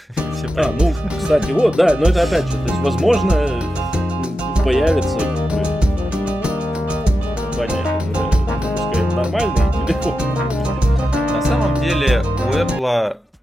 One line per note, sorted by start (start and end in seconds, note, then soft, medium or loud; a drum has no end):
0.17 0.70 D#2 medium
0.17 0.77 D#3 medium
0.17 0.47 A#3 medium
0.17 0.31 D4 medium
0.17 0.47 D4 medium
0.17 0.32 G4 medium
0.17 0.47 G4 medium
0.17 0.32 D5 medium
0.17 0.32 D#5 medium
0.17 pandeiro medium
0.17 maracas medium
0.17 surdo medium
0.33 0.46 G4 soft
0.33 0.47 D5 soft
0.33 0.47 D#5 soft
0.33 pandeiro soft
0.33 maracas soft
0.48 muted cavaquinho stroke soft
0.48 pandeiro medium
0.48 surdo soft
0.62 1.05 A#3 soft
0.62 1.05 G4 medium
0.62 0.94 G4 soft
0.62 0.93 D5 medium
0.62 0.94 D#5 soft
0.62 pandeiro medium
0.62 maracas medium
0.62 surdo soft
0.79 1.33 D#2 medium
0.79 1.40 A#2 soft
0.79 pandeiro medium
0.79 maracas medium
0.79 surdo medium
0.95 1.09 G4 soft
0.95 1.10 D5 soft
0.95 1.09 D#5 soft
0.95 pandeiro soft
0.95 maracas soft
1.10 1.37 A#3 soft
1.10 1.25 D4 soft
1.10 1.37 D4 medium
1.10 1.25 G4 soft
1.10 1.38 G4 medium
1.10 1.24 D5 soft
1.10 1.25 D#5 soft
1.10 pandeiro medium
1.25 1.41 G4 soft
1.25 1.41 D5 medium
1.25 1.41 D#5 medium
1.25 pandeiro soft
1.25 maracas medium
1.25 surdo soft
1.42 1.69 D#2 medium
1.42 2.02 D#3 medium
1.42 1.61 A#3 soft
1.42 1.57 D4 medium
1.42 1.61 D4 soft
1.42 1.57 G4 medium
1.42 1.62 G4 soft
1.42 1.57 D5 medium
1.42 1.57 D#5 medium
1.42 pandeiro medium
1.42 maracas medium
1.42 surdo medium
1.58 1.72 G4 soft
1.58 1.72 D5 soft
1.58 1.72 D#5 soft
1.58 pandeiro soft
1.58 maracas soft
1.73 2.03 A#3 soft
1.73 2.03 D4 soft
1.73 2.03 G4 soft
1.73 muted cavaquinho stroke soft
1.73 pandeiro medium
1.88 2.20 G4 soft
1.88 2.19 D5 medium
1.88 2.20 D#5 medium
1.88 pandeiro medium
1.88 maracas medium
1.88 surdo soft
2.05 2.32 D#2 medium
2.05 2.66 A#2 soft
2.05 pandeiro medium
2.05 maracas medium
2.05 surdo medium
2.21 2.48 A#3 medium
2.21 2.48 D4 medium
2.21 2.35 G4 medium
2.21 2.48 G4 medium
2.21 2.36 D5 medium
2.21 2.35 D#5 medium
2.21 pandeiro soft
2.21 maracas soft
2.35 2.63 C2 medium
2.35 2.50 D4 soft
2.35 2.50 G4 soft
2.35 2.49 D5 soft
2.35 2.49 D#5 soft
2.35 pandeiro medium
2.50 2.97 C4 medium
2.50 2.98 D#4 soft
2.50 2.66 G4 soft
2.50 2.99 G#4 medium
2.50 2.66 D5 soft
2.50 2.66 D#5 soft
2.50 pandeiro soft
2.50 maracas medium
2.50 surdo soft
2.68 3.21 F2 medium
2.68 3.28 F3 medium
2.68 2.82 D#4 medium
2.68 2.82 G#4 medium
2.68 2.83 C5 medium
2.68 2.82 F5 medium
2.68 pandeiro medium
2.68 maracas medium
2.68 surdo medium
2.83 2.98 G#4 soft
2.83 2.99 C5 soft
2.83 2.98 F5 soft
2.83 pandeiro soft
2.83 maracas soft
2.98 3.25 C4 medium
2.98 3.26 D#4 medium
2.98 3.26 G#4 medium
2.98 muted cavaquinho stroke soft
2.98 pandeiro medium
2.98 maracas medium
3.13 3.45 G#4 medium
3.13 3.45 C5 medium
3.13 3.45 F5 medium
3.13 pandeiro soft
3.13 maracas medium
3.13 surdo soft
3.30 3.84 F2 medium
3.30 3.90 C3 soft
3.30 3.57 C4 medium
3.30 3.57 D#4 medium
3.30 3.57 G#4 medium
3.30 pandeiro medium
3.30 maracas medium
3.30 surdo medium
3.47 3.61 G#4 soft
3.47 3.61 C5 soft
3.47 3.61 F5 soft
3.47 pandeiro soft
3.47 maracas soft
3.61 3.80 C4 medium
3.61 3.76 D#4 soft
3.61 3.80 D#4 medium
3.61 3.76 G#4 soft
3.61 3.81 G#4 medium
3.61 3.76 C5 soft
3.61 3.75 F5 medium
3.61 pandeiro medium
3.76 3.92 G#4 medium
3.76 3.92 C5 medium
3.76 3.92 F5 medium
3.76 pandeiro medium
3.76 maracas medium
3.76 surdo soft
3.93 4.20 F2 medium
3.93 4.53 F3 medium
3.93 4.51 C4 soft
3.93 4.08 D#4 medium
3.93 4.51 D#4 soft
3.93 4.08 G#4 medium
3.93 4.52 G#4 medium
3.93 4.08 C5 medium
3.93 4.08 F5 medium
3.93 pandeiro medium
3.93 maracas medium
3.93 surdo medium
4.09 4.24 G#4 soft
4.09 4.24 C5 soft
4.09 4.24 F5 soft
4.09 pandeiro soft
4.09 maracas soft
4.23 muted cavaquinho stroke soft
4.23 pandeiro medium
4.23 maracas medium
4.39 4.71 G#4 medium
4.39 4.70 C5 medium
4.39 4.70 F5 medium
4.39 pandeiro medium
4.39 maracas medium
4.39 surdo soft
4.56 4.83 F2 medium
4.56 5.16 C3 soft
4.56 4.64 G3 medium
4.56 4.86 C4 medium
4.56 4.86 D#4 medium
4.56 4.87 G#4 medium
4.56 pandeiro medium
4.56 maracas medium
4.56 surdo medium
4.72 4.86 A#3 medium
4.72 4.86 G#4 medium
4.72 4.87 C5 medium
4.72 4.87 F5 medium
4.72 pandeiro soft
4.72 maracas soft
4.87 5.14 F2 medium
4.87 5.36 C4 medium
4.87 5.02 D#4 soft
4.87 5.02 G#4 soft
4.87 5.01 C5 soft
4.87 5.01 F5 medium
4.87 pandeiro medium
4.87 maracas medium
5.02 5.45 A#3 medium
5.02 5.45 D4 medium
5.02 5.46 G4 medium
5.02 5.18 G#4 soft
5.02 5.17 C5 soft
5.02 5.17 F5 soft
5.02 pandeiro soft
5.02 maracas medium
5.02 surdo soft
5.19 5.72 D#2 medium
5.19 5.79 D#3 medium
5.19 5.33 D4 medium
5.19 5.34 G4 medium
5.19 5.34 D5 medium
5.19 5.34 D#5 medium
5.19 pandeiro medium
5.19 maracas medium
5.19 surdo medium
5.34 5.49 A#3 medium
5.34 5.49 G4 soft
5.34 5.49 D5 soft
5.34 5.49 D#5 soft
5.34 pandeiro soft
5.34 maracas soft
5.49 5.69 G3 medium
5.49 5.84 G#3 medium
5.49 5.69 A#3 medium
5.49 5.69 D4 medium
5.49 muted cavaquinho stroke soft
5.49 pandeiro medium
5.49 surdo soft
5.63 5.96 G4 soft
5.63 5.95 D5 medium
5.63 5.95 D#5 medium
5.63 pandeiro medium
5.63 maracas medium
5.63 surdo soft
5.82 6.08 D#2 loud
5.82 6.41 A#2 soft
5.82 5.96 G3 medium
5.82 6.08 G3 soft
5.82 6.08 A#3 soft
5.82 6.08 D4 medium
5.82 pandeiro medium
5.82 maracas medium
5.82 surdo medium
5.97 6.11 F3 medium
5.97 6.10 G4 soft
5.97 6.11 D5 soft
5.97 6.11 D#5 soft
5.97 pandeiro soft
5.97 maracas soft
6.11 6.46 G3 medium
6.11 6.31 G3 medium
6.11 6.31 A#3 medium
6.11 6.26 D4 soft
6.11 6.32 D4 medium
6.11 6.26 G4 soft
6.11 6.25 D5 soft
6.11 6.26 D#5 soft
6.11 pandeiro medium
6.11 maracas medium
6.26 6.41 G4 medium
6.26 6.42 D5 medium
6.26 6.42 D#5 medium
6.26 pandeiro medium
6.26 maracas medium
6.26 surdo soft
6.42 6.97 D#2 medium
6.42 7.04 D#3 medium
6.42 7.02 G3 soft
6.42 7.09 A#3 medium
6.42 7.02 A#3 soft
6.42 6.57 D4 medium
6.42 6.57 G4 medium
6.42 6.57 D5 medium
6.42 6.58 D#5 medium
6.42 pandeiro medium
6.42 maracas medium
6.42 surdo medium
6.46 7.02 D4 medium
6.58 6.72 G4 soft
6.58 6.72 D5 soft
6.58 6.72 D#5 soft
6.58 pandeiro soft
6.58 maracas soft
6.73 muted cavaquinho stroke soft
6.73 pandeiro medium
6.87 7.20 G4 medium
6.87 7.19 D5 medium
6.87 7.20 D#5 medium
6.87 pandeiro medium
6.87 maracas medium
6.87 surdo soft
7.07 7.60 D#2 medium
7.07 7.66 A#2 medium
7.07 7.49 G3 medium
7.07 7.23 G3 medium
7.07 7.49 A#3 medium
7.07 7.49 D4 medium
7.07 pandeiro medium
7.07 maracas medium
7.07 surdo loud
7.21 7.36 G#3 medium
7.21 7.35 G4 soft
7.21 7.36 D5 medium
7.21 7.36 D#5 medium
7.21 pandeiro soft
7.21 maracas soft
7.36 7.66 A#3 medium
7.36 7.51 D4 soft
7.36 7.50 G4 soft
7.36 7.49 D5 medium
7.36 7.50 D#5 soft
7.36 pandeiro medium
7.36 maracas medium
7.50 7.95 D#3 medium
7.50 7.95 G#3 medium
7.50 7.96 C4 medium
7.50 7.67 G4 soft
7.50 7.66 D5 soft
7.50 7.67 D#5 soft
7.50 pandeiro medium
7.50 maracas medium
7.50 surdo soft
7.67 8.22 F2 medium
7.67 8.29 F2 medium
7.67 7.84 C4 medium
7.67 7.82 D#4 medium
7.67 7.83 G#4 medium
7.67 7.83 C5 medium
7.67 7.83 F5 medium
7.67 pandeiro medium
7.67 maracas medium
7.67 surdo medium
7.84 7.99 D#4 medium
7.84 7.99 G#4 soft
7.84 7.99 C5 soft
7.84 7.99 F5 medium
7.84 pandeiro soft
7.84 maracas soft
8.00 8.42 D#3 medium
8.00 8.42 G#3 medium
8.00 8.43 C4 medium
8.00 muted cavaquinho stroke soft
8.00 pandeiro medium
8.14 8.29 C4 medium
8.14 8.45 G#4 medium
8.14 8.45 C5 medium
8.14 8.45 F5 medium
8.14 pandeiro medium
8.14 maracas medium
8.14 surdo soft
8.32 8.58 F2 medium
8.32 8.91 C3 medium
8.32 pandeiro medium
8.32 maracas medium
8.32 surdo loud
8.47 8.90 D#3 medium
8.47 8.90 G#3 medium
8.47 8.55 A#3 medium
8.47 8.90 C4 medium
8.47 8.62 G#4 soft
8.47 8.62 C5 soft
8.47 8.62 F5 soft
8.47 pandeiro soft
8.47 maracas soft
8.62 8.92 G#3 medium
8.62 8.77 D#4 soft
8.62 8.77 G#4 soft
8.62 8.76 C5 soft
8.62 8.76 F5 soft
8.62 pandeiro medium
8.77 8.93 G#4 medium
8.77 8.92 C5 medium
8.77 8.92 F5 medium
8.77 pandeiro medium
8.77 maracas medium
8.77 surdo soft
8.94 9.48 F2 medium
8.94 9.54 F2 medium
8.94 9.13 D#3 soft
8.94 9.28 F3 medium
8.94 9.13 G#3 soft
8.94 9.13 C4 medium
8.94 9.08 D#4 medium
8.94 9.08 G#4 medium
8.94 9.08 C5 medium
8.94 9.09 F5 medium
8.94 pandeiro medium
8.94 maracas medium
8.94 surdo medium
9.10 9.24 G#4 soft
9.10 9.24 C5 soft
9.10 9.24 F5 soft
9.10 pandeiro soft
9.10 maracas soft
9.24 9.67 D#3 soft
9.24 9.67 G#3 soft
9.24 9.67 C4 medium
9.24 muted cavaquinho stroke soft
9.24 pandeiro medium
9.39 9.71 G#4 medium
9.39 9.71 C5 medium
9.39 9.70 F5 medium
9.39 pandeiro medium
9.39 maracas medium
9.39 surdo soft
9.56 10.10 D2 medium
9.56 10.17 C3 medium
9.56 9.71 G3 medium
9.56 pandeiro medium
9.56 maracas medium
9.56 surdo loud
9.72 10.15 G#3 medium
9.72 9.89 A#3 medium
9.72 10.16 C4 medium
9.72 9.86 G#4 medium
9.72 9.87 C5 medium
9.72 9.87 F5 medium
9.72 pandeiro soft
9.72 maracas soft
9.87 10.34 C4 medium
9.87 10.02 D#4 soft
9.87 10.02 G#4 soft
9.87 10.01 C5 soft
9.87 10.00 F5 soft
9.87 pandeiro medium
10.01 10.18 G#4 soft
10.01 10.17 C5 soft
10.01 10.17 F5 soft
10.01 pandeiro medium
10.01 maracas medium
10.01 surdo soft
10.18 10.72 C2 medium
10.18 10.79 C3 medium
10.18 10.46 D#3 medium
10.18 10.47 A#3 medium
10.18 10.33 D#4 medium
10.18 10.33 A#4 medium
10.18 10.33 C5 medium
10.18 10.34 D#5 medium
10.18 pandeiro medium
10.18 maracas medium
10.18 surdo medium
10.22 10.47 D4 medium
10.35 10.53 A#3 medium
10.35 10.49 A#4 soft
10.35 10.49 C5 soft
10.35 10.49 D#5 medium
10.35 pandeiro soft
10.35 maracas soft
10.50 10.77 D#3 soft
10.50 10.65 G#3 medium
10.50 10.78 A#3 medium
10.50 10.77 D4 medium
10.50 muted cavaquinho stroke soft
10.50 pandeiro medium
10.65 10.71 G3 medium
10.65 10.96 A#4 medium
10.65 10.96 C5 medium
10.65 10.95 D#5 medium
10.65 pandeiro medium
10.65 maracas medium
10.65 surdo soft
10.76 10.84 C4 medium
10.82 11.08 C2 medium
10.82 11.41 G2 soft
10.82 11.08 D#3 medium
10.82 10.98 A#3 medium
10.82 11.09 A#3 medium
10.82 11.09 D4 medium
10.82 pandeiro medium
10.82 maracas medium
10.82 surdo medium
10.98 11.05 C4 medium
10.98 11.12 A#4 soft
10.98 11.13 C5 soft
10.98 11.12 D#5 soft
10.98 pandeiro soft
10.98 maracas soft
11.12 11.39 D#3 medium
11.12 11.39 A#3 medium
11.12 12.02 D4 loud
11.12 11.39 D4 medium
11.12 11.27 D#4 soft
11.12 11.27 A#4 soft
11.12 11.28 C5 soft
11.12 11.26 D#5 soft
11.12 pandeiro medium
11.12 maracas medium
11.28 11.43 A#4 soft
11.28 11.43 C5 medium
11.28 11.42 D#5 medium
11.28 pandeiro soft
11.28 maracas medium
11.28 surdo soft
11.44 11.98 C2 medium
11.44 12.03 C3 medium
11.44 11.84 D#3 medium
11.44 11.85 A#3 medium
11.44 11.85 D4 medium
11.44 11.59 D#4 medium
11.44 11.59 A#4 medium
11.44 11.59 C5 medium
11.44 11.60 D#5 medium
11.44 pandeiro medium
11.44 maracas medium
11.44 surdo medium
11.61 11.75 A#4 soft
11.61 11.75 C5 soft
11.61 11.75 D#5 soft
11.61 pandeiro soft
11.61 maracas soft
11.75 muted cavaquinho stroke soft
11.75 pandeiro medium
11.90 12.21 A#4 medium
11.90 12.21 C5 medium
11.90 12.21 D#5 medium
11.90 pandeiro medium
11.90 maracas medium
11.90 surdo soft
12.06 12.66 G2 medium
12.06 12.60 G2 medium
12.06 12.36 D#3 medium
12.06 12.22 G3 medium
12.06 12.36 A#3 medium
12.06 12.36 D4 medium
12.06 pandeiro medium
12.06 maracas medium
12.06 surdo medium
12.23 12.37 A#3 medium
12.23 12.38 A#4 medium
12.23 12.38 C5 medium
12.23 12.37 D#5 medium
12.23 pandeiro soft
12.23 maracas soft
12.37 12.79 C4 medium
12.37 12.53 D#4 medium
12.37 12.53 A#4 soft
12.37 12.53 C5 soft
12.37 12.52 D#5 soft
12.37 pandeiro medium
12.52 12.79 F3 medium
12.52 12.79 G#3 medium
12.52 12.79 D4 medium
12.52 12.68 A#4 soft
12.52 12.68 C5 soft
12.52 12.67 D#5 soft
12.52 pandeiro soft
12.52 maracas medium
12.52 surdo soft
12.69 12.79 A#1 medium
12.69 12.79 A#2 medium
12.69 12.79 D4 medium
12.69 12.79 A#4 medium
12.69 12.79 F5 medium
12.69 12.79 G#5 medium
12.69 pandeiro medium
12.69 maracas medium
12.69 surdo medium